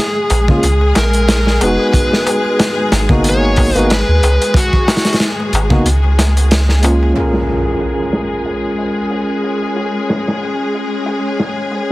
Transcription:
Already playing: G#3 G#4
0.30 A#1, closed hi-hat, darbuka tek
0.48 G#3 A#3 C#4 F4, kick, darbuka tek, darbuka dum
0.63 C#2, closed hi-hat, darbuka tek
0.81 darbuka tek
0.95 A#1 A#4, snare, closed hi-hat, darbuka tek
1.13 closed hi-hat, darbuka tek
1.28 snare, closed hi-hat, darbuka tek
1.46 snare, darbuka tek
1.59 F1 G#3 B3, closed hi-hat, darbuka tek
1.63 D#4 F#4 B4
1.80 darbuka tek
1.93 kick, closed hi-hat, darbuka tek
2.12 snare, darbuka tek
2.27 closed hi-hat, darbuka tek
2.45 darbuka tek
2.59 snare, closed hi-hat, darbuka tek
2.92 G#1, snare, closed hi-hat, darbuka tek
3.09 A#3 B3 D#4 F#4, kick, darbuka tek, darbuka dum
3.24 closed hi-hat, darbuka tek
3.29 C#5
3.43 darbuka tek
3.56 kick, open hi-hat, darbuka tek
3.75 G#1 A#3 B3 D#4 F#4 B4, closed hi-hat, darbuka tek
3.90 B4, snare, closed hi-hat, darbuka tek
4.08 D#2
4.23 C#2, closed hi-hat, darbuka tek
4.42 closed hi-hat, darbuka tek
4.54 F#4, kick, closed hi-hat, darbuka tek
4.73 kick, darbuka tek
4.88 snare, closed hi-hat, darbuka tek
4.97 snare, closed hi-hat
5.05 snare, closed hi-hat, darbuka tek
5.13 snare, closed hi-hat
5.20 snare, closed hi-hat, darbuka tek
5.40 darbuka tek
5.53 G#1, closed hi-hat, darbuka tek
5.70 A#3 B3 D#4 F#4, kick, darbuka tek, darbuka dum
5.85 C#2, closed hi-hat, darbuka tek
6.04 darbuka tek
6.19 snare, closed hi-hat, darbuka tek
6.37 closed hi-hat, darbuka tek
6.51 snare, closed hi-hat, darbuka tek
6.69 snare, darbuka tek
6.82 G#3 A#3 C#4 F4, closed hi-hat, darbuka tek
7.03 darbuka tek
7.14 G#3 C#4 F4 G#4, closed hi-hat, impact
7.20 A#4
7.34 snare
7.48 closed hi-hat
7.80 closed hi-hat
8.12 snare, closed hi-hat
8.45 closed hi-hat
8.78 open hi-hat
8.97 closed hi-hat
9.10 closed hi-hat
9.44 closed hi-hat
9.62 closed hi-hat
9.76 closed hi-hat
10.09 snare, closed hi-hat
10.28 snare
10.42 closed hi-hat
10.74 closed hi-hat
11.06 closed hi-hat
11.39 snare, closed hi-hat
11.57 closed hi-hat
11.72 closed hi-hat

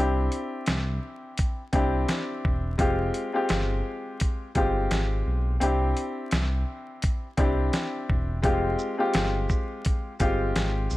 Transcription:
Already playing: C2 C4 D4 E4 G4
0.32 closed hi-hat
0.66 C2, snare, closed hi-hat
1.38 kick, closed hi-hat
1.73 C2 C4 D4 E4 G4, kick, closed hi-hat
2.08 snare, closed hi-hat
2.45 E1, kick
2.78 F1 G#3 C4 F4 G4, kick, closed hi-hat
3.14 closed hi-hat
3.33 G#3 C4 F4 G4
3.49 G1, snare, closed hi-hat
4.20 kick, closed hi-hat
4.55 G1 G#3 C4 F4 G4, kick, closed hi-hat
4.91 G#1, snare, closed hi-hat
5.27 B1
5.60 C2 C4 D4 E4 G4, closed hi-hat
5.97 closed hi-hat
6.31 C2, snare, closed hi-hat
7.02 kick, closed hi-hat
7.37 C2 C4 D4 E4 G4, kick, closed hi-hat
7.73 snare, closed hi-hat
8.10 E1, kick
8.42 F1 G#3 C4 F4 G4, kick, closed hi-hat
8.79 shaker
8.98 G#3 C4 F4 G4
9.14 G1, snare, closed hi-hat
9.49 kick, shaker
9.85 kick, closed hi-hat
10.19 G1 G#3 C4 F4 G4, kick, closed hi-hat, shaker
10.56 G#1, snare, closed hi-hat
10.90 B1, shaker

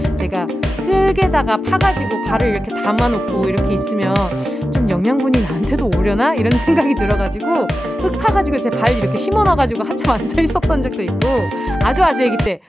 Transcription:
Already playing: A#3 D4 D#4 G4 D5
0.04 D2, kick, closed hi-hat, cowbell
0.20 D4
0.33 A#3 D4 D#4 G4, muted clean electric guitar stroke, closed hi-hat
0.49 C4, closed hi-hat
0.63 kick, snare, closed hi-hat, cowbell
0.78 A#3 D4 D#4 A4
0.92 F#1, muted clean electric guitar stroke, open hi-hat
1.08 A#3, closed hi-hat
1.22 G1 G3 A#3 D4 F4 A4, kick, closed hi-hat, cowbell
1.52 muted clean electric guitar stroke, closed hi-hat
1.67 G2 A#3, closed hi-hat
1.81 G2 A#5, muted clean electric guitar stroke, kick, snare, closed hi-hat, cowbell
1.96 G2 C4
2.10 A#3 C4 D4 F4 A4, closed hi-hat
2.26 G1 G5, closed hi-hat
2.40 G1 G5, kick, closed hi-hat, cowbell
2.55 D4
2.69 A#3 D4 F4 G4 F5, muted clean electric guitar stroke, closed hi-hat
2.84 C4, closed hi-hat
2.98 D5, kick, snare, closed hi-hat, cowbell
3.14 A#3 D4 F4 A4
3.28 B1 C5, muted clean electric guitar stroke, open hi-hat
3.43 A#3 D5, closed hi-hat
3.57 C2 A#3 C4 D4 D#4 G4, kick, closed hi-hat, cowbell
3.73 closed hi-hat
3.87 muted clean electric guitar stroke, closed hi-hat
4.02 C3 A#3, closed hi-hat
4.16 C3, muted clean electric guitar stroke, kick, snare, closed hi-hat, cowbell
4.31 C3 C4
4.45 A#3 C4 D4 D#4 A#4, closed hi-hat
4.61 D2, closed hi-hat
4.75 D2, kick, closed hi-hat, cowbell
4.91 D4, closed hi-hat
5.04 A#3 D4 D#4 A4, muted clean electric guitar stroke, closed hi-hat
5.20 C4, closed hi-hat
5.34 kick, snare, closed hi-hat, cowbell
5.50 A#3 D4 D#4 G4, closed hi-hat
5.63 F#1, muted clean electric guitar stroke, open hi-hat
5.79 A#3, closed hi-hat
5.92 G1 G3 A#3 D4 F4 A4, kick, closed hi-hat, cowbell
6.22 muted clean electric guitar stroke, closed hi-hat
6.38 G2 A#3, closed hi-hat
6.51 G2 A#5, muted clean electric guitar stroke, kick, snare, closed hi-hat, cowbell
6.67 G2 C4
6.81 A#3 C4 D4 F4 A4, closed hi-hat
6.97 G1 G5, closed hi-hat
7.10 G1 G5, kick, closed hi-hat, cowbell
7.26 D4
7.39 A#3 D4 F4 A4 F5, muted clean electric guitar stroke, closed hi-hat
7.55 C4, closed hi-hat
7.69 D5, kick, snare, closed hi-hat, cowbell
7.85 A#3 D4 F4 A4
7.99 B1 C5, muted clean electric guitar stroke, open hi-hat
8.14 A#3 D5, closed hi-hat
8.27 C2 A#3 C4 D4 D#4 G4, kick, closed hi-hat, cowbell
8.57 muted clean electric guitar stroke, closed hi-hat
8.72 C3 A#3, closed hi-hat
8.86 C3, muted clean electric guitar stroke, kick, snare, closed hi-hat, cowbell
9.02 C3 C4
9.16 A#3 C4 D4 D#4 G4, closed hi-hat
9.32 D2, closed hi-hat
9.45 D2, kick, closed hi-hat, cowbell
9.61 D4
9.75 A#3 D4 D#4 G4, muted clean electric guitar stroke, closed hi-hat
9.91 C4, closed hi-hat
10.04 kick, snare, closed hi-hat, cowbell
10.20 A#3 D4 D#4 G4
10.34 F#1, muted clean electric guitar stroke, open hi-hat
10.50 A#3, closed hi-hat
10.63 G1 G3 A#3 D4 F4 A4, kick, closed hi-hat, cowbell
10.92 muted clean electric guitar stroke, closed hi-hat
11.08 G2 A#3, closed hi-hat
11.21 G2 A#5, muted clean electric guitar stroke, kick, snare, closed hi-hat, cowbell
11.37 G2 C4
11.51 A#3 C4 D4 F4 A4, closed hi-hat
11.67 G1 G5, closed hi-hat
11.81 G1, kick, closed hi-hat, cowbell
11.96 D4
12.10 A#3 D4 F4 A4 G5, muted clean electric guitar stroke, closed hi-hat
12.26 C4 F5, closed hi-hat
12.39 kick, snare, closed hi-hat, cowbell

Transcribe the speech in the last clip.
제가 흙에다가 파가지고 발을 이렇게 담아놓고 이렇게 있으면 좀 영양분이 나한테도 오려나? 이런 생각이 들어가지고 흙 파가지고 제 발 이렇게 심어놔가지고 한참 앉아 있었던 적도 있고 아주 아주 아기 때,